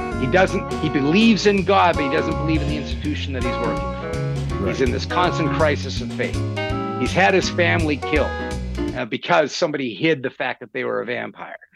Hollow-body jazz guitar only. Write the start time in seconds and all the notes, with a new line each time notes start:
1.21 D#3 G#3 C#4 F#4
2.17 F#3 A#3 F4 G#4
3.65 E3 G#3 D4 F#4
4.50 D#3 F#3 C#4 F4
5.46 D#3 F#3 C#4 F4
6.34 G#3 C#4 F4
6.71 G3 C#4
7.42 F#3 B3 D#4
8.39 F#3 B3 D#4
8.77 G#3 D4 F4